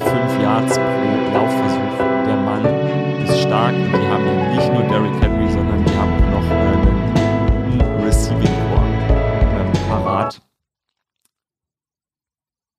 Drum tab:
SD |--------|--------|--o---o-|--o---o-|
BD |--------|--------|o--o-o-o|oo-ooo--|